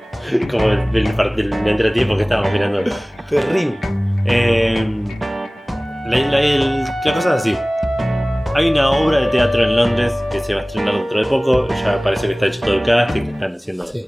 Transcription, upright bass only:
0, 0, Header, 1, 2, 480
1, 0, Start_track
1, 0, Tempo, 925212
1, 1027, Time_signature, 4, 2, 24, 8
1, 6969, End_track
2, 0, Start_track
2, 0, Title_t, "Upright bass"
2, 0, Program_c, 0, 32
2, 220, Note_on_c, 0, 37, 98
2, 299, Note_off_c, 0, 37, 0
2, 307, Note_on_c, 0, 35, 98
2, 550, Note_off_c, 0, 35, 0
2, 550, Note_on_c, 0, 33, 95
2, 974, Note_off_c, 0, 33, 0
2, 1030, Note_on_c, 0, 31, 108
2, 1241, Note_off_c, 0, 31, 0
2, 1272, Note_on_c, 0, 31, 80
2, 1695, Note_off_c, 0, 31, 0
2, 1989, Note_on_c, 0, 43, 105
2, 2201, Note_off_c, 0, 43, 0
2, 2228, Note_on_c, 0, 31, 103
2, 2440, Note_off_c, 0, 31, 0
2, 2471, Note_on_c, 0, 33, 83
2, 2682, Note_off_c, 0, 33, 0
2, 2950, Note_on_c, 0, 38, 97
2, 3161, Note_off_c, 0, 38, 0
2, 3191, Note_on_c, 0, 33, 85
2, 3614, Note_off_c, 0, 33, 0
2, 4062, Note_on_c, 0, 37, 93
2, 4140, Note_off_c, 0, 37, 0
2, 4148, Note_on_c, 0, 35, 100
2, 4360, Note_off_c, 0, 35, 0
2, 4390, Note_on_c, 0, 33, 86
2, 4814, Note_off_c, 0, 33, 0
2, 4869, Note_on_c, 0, 31, 91
2, 5081, Note_off_c, 0, 31, 0
2, 5111, Note_on_c, 0, 31, 88
2, 5535, Note_off_c, 0, 31, 0
2, 5982, Note_on_c, 0, 33, 100
2, 6060, Note_off_c, 0, 33, 0
2, 6068, Note_on_c, 0, 33, 82
2, 6281, Note_off_c, 0, 33, 0
2, 6311, Note_on_c, 0, 34, 74
2, 6523, Note_off_c, 0, 34, 0
2, 6550, Note_on_c, 0, 37, 84
2, 6681, Note_off_c, 0, 37, 0
2, 6792, Note_on_c, 0, 38, 109
2, 6969, Note_off_c, 0, 38, 0
2, 6969, End_track
0, 0, End_of_file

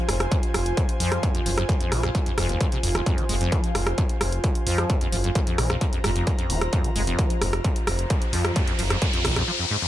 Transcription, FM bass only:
0, 0, Header, 1, 2, 480
1, 0, Start_track
1, 0, Tempo, 458015
1, 1291, Time_signature, 4, 2, 24, 8
1, 10347, End_track
2, 0, Start_track
2, 0, Title_t, "FM bass"
2, 0, Program_c, 0, 39
2, 90, Note_on_c, 0, 29, 100
2, 282, Note_off_c, 0, 29, 0
2, 571, Note_on_c, 0, 29, 89
2, 762, Note_off_c, 0, 29, 0
2, 1051, Note_on_c, 0, 41, 85
2, 1242, Note_off_c, 0, 41, 0
2, 1530, Note_on_c, 0, 30, 80
2, 1722, Note_off_c, 0, 30, 0
2, 2011, Note_on_c, 0, 34, 97
2, 2202, Note_off_c, 0, 34, 0
2, 2491, Note_on_c, 0, 29, 91
2, 2682, Note_off_c, 0, 29, 0
2, 2970, Note_on_c, 0, 29, 83
2, 3162, Note_off_c, 0, 29, 0
2, 3451, Note_on_c, 0, 29, 97
2, 3642, Note_off_c, 0, 29, 0
2, 3930, Note_on_c, 0, 29, 102
2, 4122, Note_off_c, 0, 29, 0
2, 4411, Note_on_c, 0, 29, 86
2, 4603, Note_off_c, 0, 29, 0
2, 4892, Note_on_c, 0, 41, 87
2, 5083, Note_off_c, 0, 41, 0
2, 5372, Note_on_c, 0, 30, 78
2, 5563, Note_off_c, 0, 30, 0
2, 5852, Note_on_c, 0, 34, 96
2, 6043, Note_off_c, 0, 34, 0
2, 6332, Note_on_c, 0, 29, 94
2, 6523, Note_off_c, 0, 29, 0
2, 6812, Note_on_c, 0, 27, 84
2, 7003, Note_off_c, 0, 27, 0
2, 7291, Note_on_c, 0, 29, 99
2, 7483, Note_off_c, 0, 29, 0
2, 7772, Note_on_c, 0, 29, 102
2, 7963, Note_off_c, 0, 29, 0
2, 8251, Note_on_c, 0, 29, 86
2, 8443, Note_off_c, 0, 29, 0
2, 8731, Note_on_c, 0, 41, 86
2, 8922, Note_off_c, 0, 41, 0
2, 9211, Note_on_c, 0, 30, 79
2, 9402, Note_off_c, 0, 30, 0
2, 9691, Note_on_c, 0, 34, 99
2, 9883, Note_off_c, 0, 34, 0
2, 10347, End_track
0, 0, End_of_file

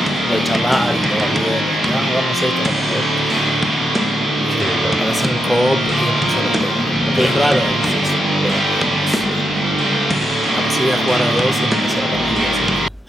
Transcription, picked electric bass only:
0, 0, Header, 1, 2, 480
1, 0, Start_track
1, 0, Tempo, 647249
1, 43, Time_signature, 4, 2, 24, 8
1, 9553, End_track
2, 0, Start_track
2, 0, Title_t, "Picked electric bass"
2, 0, Program_c, 0, 34
2, 0, Note_on_c, 0, 27, 105
2, 378, Note_off_c, 0, 27, 0
2, 408, Note_on_c, 0, 29, 97
2, 743, Note_off_c, 0, 29, 0
2, 770, Note_on_c, 0, 27, 88
2, 880, Note_off_c, 0, 27, 0
2, 889, Note_on_c, 0, 26, 86
2, 1000, Note_off_c, 0, 26, 0
2, 1008, Note_on_c, 0, 32, 90
2, 1344, Note_off_c, 0, 32, 0
2, 1366, Note_on_c, 0, 26, 84
2, 1480, Note_off_c, 0, 26, 0
2, 1969, Note_on_c, 0, 26, 101
2, 2171, Note_off_c, 0, 26, 0
2, 2211, Note_on_c, 0, 26, 91
2, 2413, Note_off_c, 0, 26, 0
2, 2451, Note_on_c, 0, 26, 83
2, 2653, Note_off_c, 0, 26, 0
2, 2691, Note_on_c, 0, 26, 89
2, 2894, Note_off_c, 0, 26, 0
2, 2936, Note_on_c, 0, 26, 99
2, 3137, Note_off_c, 0, 26, 0
2, 3169, Note_on_c, 0, 26, 93
2, 3373, Note_off_c, 0, 26, 0
2, 3413, Note_on_c, 0, 26, 98
2, 3615, Note_off_c, 0, 26, 0
2, 3649, Note_on_c, 0, 26, 97
2, 3852, Note_off_c, 0, 26, 0
2, 3889, Note_on_c, 0, 26, 100
2, 4093, Note_off_c, 0, 26, 0
2, 4135, Note_on_c, 0, 26, 89
2, 4336, Note_off_c, 0, 26, 0
2, 4372, Note_on_c, 0, 26, 90
2, 4574, Note_off_c, 0, 26, 0
2, 4612, Note_on_c, 0, 26, 89
2, 4814, Note_off_c, 0, 26, 0
2, 4850, Note_on_c, 0, 26, 93
2, 5053, Note_off_c, 0, 26, 0
2, 5088, Note_on_c, 0, 26, 85
2, 5292, Note_off_c, 0, 26, 0
2, 5336, Note_on_c, 0, 26, 97
2, 5536, Note_off_c, 0, 26, 0
2, 5575, Note_on_c, 0, 26, 101
2, 5776, Note_off_c, 0, 26, 0
2, 5815, Note_on_c, 0, 31, 108
2, 6015, Note_off_c, 0, 31, 0
2, 6054, Note_on_c, 0, 31, 83
2, 6255, Note_off_c, 0, 31, 0
2, 6295, Note_on_c, 0, 31, 87
2, 6495, Note_off_c, 0, 31, 0
2, 6533, Note_on_c, 0, 31, 84
2, 6734, Note_off_c, 0, 31, 0
2, 6772, Note_on_c, 0, 31, 87
2, 6973, Note_off_c, 0, 31, 0
2, 7024, Note_on_c, 0, 31, 87
2, 7220, Note_off_c, 0, 31, 0
2, 7261, Note_on_c, 0, 37, 90
2, 7458, Note_off_c, 0, 37, 0
2, 7492, Note_on_c, 0, 26, 94
2, 7692, Note_off_c, 0, 26, 0
2, 7745, Note_on_c, 0, 26, 97
2, 7940, Note_off_c, 0, 26, 0
2, 7977, Note_on_c, 0, 26, 76
2, 8175, Note_off_c, 0, 26, 0
2, 8223, Note_on_c, 0, 26, 101
2, 8418, Note_off_c, 0, 26, 0
2, 8447, Note_on_c, 0, 26, 90
2, 8648, Note_off_c, 0, 26, 0
2, 8689, Note_on_c, 0, 27, 94
2, 8890, Note_off_c, 0, 27, 0
2, 8921, Note_on_c, 0, 27, 90
2, 9125, Note_off_c, 0, 27, 0
2, 9161, Note_on_c, 0, 27, 100
2, 9364, Note_off_c, 0, 27, 0
2, 9405, Note_on_c, 0, 27, 90
2, 9553, Note_off_c, 0, 27, 0
2, 9553, End_track
0, 0, End_of_file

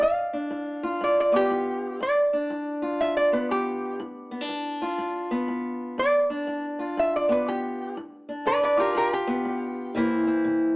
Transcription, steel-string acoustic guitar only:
0, 0, Header, 1, 2, 480
1, 0, Start_track
1, 0, Tempo, 496689
1, 9, Time_signature, 4, 2, 24, 8
1, 10397, End_track
2, 0, Start_track
2, 0, Title_t, "Steel-string acoustic guitar"
2, 0, Program_c, 0, 25
2, 14, Note_on_c, 0, 43, 76
2, 323, Note_on_c, 0, 62, 59
2, 456, Note_off_c, 0, 43, 0
2, 489, Note_on_c, 0, 43, 74
2, 805, Note_on_c, 0, 65, 69
2, 934, Note_off_c, 0, 43, 0
2, 973, Note_on_c, 0, 43, 83
2, 1275, Note_on_c, 0, 59, 63
2, 1417, Note_off_c, 0, 43, 0
2, 1451, Note_on_c, 0, 43, 73
2, 1896, Note_off_c, 0, 43, 0
2, 1910, Note_off_c, 0, 59, 0
2, 1914, Note_off_c, 0, 62, 0
2, 1915, Note_off_c, 0, 65, 0
2, 1937, Note_on_c, 0, 43, 71
2, 2253, Note_on_c, 0, 62, 57
2, 2379, Note_off_c, 0, 43, 0
2, 2417, Note_on_c, 0, 43, 69
2, 2727, Note_on_c, 0, 65, 62
2, 2860, Note_off_c, 0, 43, 0
2, 2902, Note_on_c, 0, 43, 78
2, 3211, Note_on_c, 0, 59, 57
2, 3343, Note_off_c, 0, 43, 0
2, 3386, Note_on_c, 0, 43, 69
2, 3825, Note_off_c, 0, 43, 0
2, 3862, Note_on_c, 0, 43, 81
2, 3891, Note_off_c, 0, 65, 0
2, 4164, Note_off_c, 0, 62, 0
2, 4168, Note_off_c, 0, 59, 0
2, 4168, Note_on_c, 0, 59, 59
2, 4261, Note_off_c, 0, 59, 0
2, 4261, Note_on_c, 0, 62, 51
2, 4303, Note_off_c, 0, 43, 0
2, 4339, Note_on_c, 0, 43, 67
2, 4656, Note_on_c, 0, 65, 67
2, 4782, Note_off_c, 0, 43, 0
2, 4814, Note_on_c, 0, 43, 77
2, 5130, Note_on_c, 0, 59, 59
2, 5260, Note_off_c, 0, 43, 0
2, 5296, Note_on_c, 0, 43, 74
2, 5741, Note_off_c, 0, 43, 0
2, 5778, Note_on_c, 0, 43, 78
2, 5783, Note_off_c, 0, 62, 0
2, 5807, Note_off_c, 0, 65, 0
2, 6088, Note_on_c, 0, 62, 59
2, 6222, Note_off_c, 0, 43, 0
2, 6252, Note_on_c, 0, 43, 73
2, 6560, Note_on_c, 0, 65, 70
2, 6589, Note_off_c, 0, 59, 0
2, 6699, Note_off_c, 0, 43, 0
2, 6736, Note_on_c, 0, 43, 81
2, 7041, Note_on_c, 0, 59, 57
2, 7181, Note_off_c, 0, 43, 0
2, 7224, Note_on_c, 0, 43, 72
2, 7665, Note_off_c, 0, 43, 0
2, 7675, Note_off_c, 0, 59, 0
2, 7675, Note_off_c, 0, 65, 0
2, 7679, Note_off_c, 0, 62, 0
2, 7704, Note_on_c, 0, 43, 78
2, 8009, Note_on_c, 0, 62, 54
2, 8144, Note_off_c, 0, 43, 0
2, 8172, Note_on_c, 0, 43, 74
2, 8479, Note_on_c, 0, 65, 64
2, 8618, Note_off_c, 0, 43, 0
2, 8645, Note_on_c, 0, 43, 83
2, 8961, Note_on_c, 0, 59, 58
2, 9094, Note_off_c, 0, 43, 0
2, 9132, Note_on_c, 0, 43, 70
2, 9577, Note_off_c, 0, 43, 0
2, 9592, Note_off_c, 0, 65, 0
2, 9593, Note_off_c, 0, 59, 0
2, 9597, Note_off_c, 0, 62, 0
2, 9614, Note_on_c, 0, 48, 76
2, 9620, Note_on_c, 0, 52, 64
2, 9625, Note_on_c, 0, 58, 65
2, 9632, Note_on_c, 0, 60, 60
2, 9639, Note_on_c, 0, 64, 71
2, 9926, Note_off_c, 0, 60, 0
2, 9930, Note_on_c, 0, 60, 58
2, 10059, Note_off_c, 0, 48, 0
2, 10097, Note_on_c, 0, 48, 73
2, 10394, Note_off_c, 0, 64, 0
2, 10397, Note_off_c, 0, 48, 0
2, 10397, Note_off_c, 0, 52, 0
2, 10397, Note_off_c, 0, 58, 0
2, 10397, Note_off_c, 0, 60, 0
2, 10397, End_track
0, 0, End_of_file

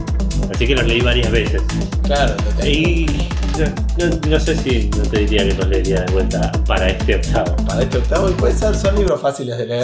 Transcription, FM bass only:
0, 0, Header, 1, 2, 480
1, 0, Start_track
1, 0, Tempo, 461538
1, 82, Time_signature, 4, 2, 24, 8
1, 9447, End_track
2, 0, Start_track
2, 0, Title_t, "FM bass"
2, 0, Program_c, 0, 39
2, 323, Note_on_c, 0, 31, 99
2, 475, Note_off_c, 0, 31, 0
2, 802, Note_on_c, 0, 31, 99
2, 954, Note_off_c, 0, 31, 0
2, 1282, Note_on_c, 0, 31, 93
2, 1434, Note_off_c, 0, 31, 0
2, 1762, Note_on_c, 0, 33, 86
2, 1914, Note_off_c, 0, 33, 0
2, 2242, Note_on_c, 0, 31, 92
2, 2394, Note_off_c, 0, 31, 0
2, 2722, Note_on_c, 0, 31, 82
2, 2874, Note_off_c, 0, 31, 0
2, 3202, Note_on_c, 0, 31, 99
2, 3354, Note_off_c, 0, 31, 0
2, 3683, Note_on_c, 0, 31, 80
2, 3834, Note_off_c, 0, 31, 0
2, 4163, Note_on_c, 0, 33, 95
2, 4314, Note_off_c, 0, 33, 0
2, 4642, Note_on_c, 0, 33, 92
2, 4794, Note_off_c, 0, 33, 0
2, 5121, Note_on_c, 0, 33, 91
2, 5274, Note_off_c, 0, 33, 0
2, 5603, Note_on_c, 0, 34, 83
2, 5755, Note_off_c, 0, 34, 0
2, 6083, Note_on_c, 0, 33, 95
2, 6235, Note_off_c, 0, 33, 0
2, 6563, Note_on_c, 0, 33, 85
2, 6714, Note_off_c, 0, 33, 0
2, 7042, Note_on_c, 0, 36, 82
2, 7194, Note_off_c, 0, 36, 0
2, 7523, Note_on_c, 0, 31, 85
2, 7675, Note_off_c, 0, 31, 0
2, 8003, Note_on_c, 0, 33, 93
2, 8155, Note_off_c, 0, 33, 0
2, 8483, Note_on_c, 0, 33, 91
2, 8635, Note_off_c, 0, 33, 0
2, 8963, Note_on_c, 0, 33, 92
2, 9114, Note_off_c, 0, 33, 0
2, 9447, End_track
0, 0, End_of_file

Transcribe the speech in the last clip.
Así que los leí varias veces. Claro, lo tengo. Y no, no sé si no te diría que los leería de vuelta para este octavo. Para este octavo, y puede ser, son libros fáciles de leer.